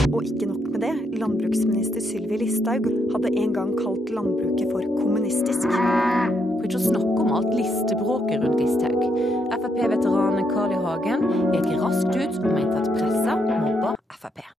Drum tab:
HH |----------------|----------------|----------------|----------------|
SD |----------------|----------------|----------------|----------------|

HH |----------------|----------------|----------------|----------------|
SD |----------------|----------------|----------------|----------------|

HH |x-xxx-x-x-x-x-x-|x-x-xxx-x-x-x-x-|
SD |-o--------o-----|-------o--o-----|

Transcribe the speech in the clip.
Og ikke nok med det, landbruksminister Sylvi Listhaug hadde en gang kalt landbruket for kommunistisk. For ikke å snakke om alt listebråket rundt Listhaug. Frp-veteranen Carl I. Hagen gikk raskt ut og mente at pressa mobba Frp.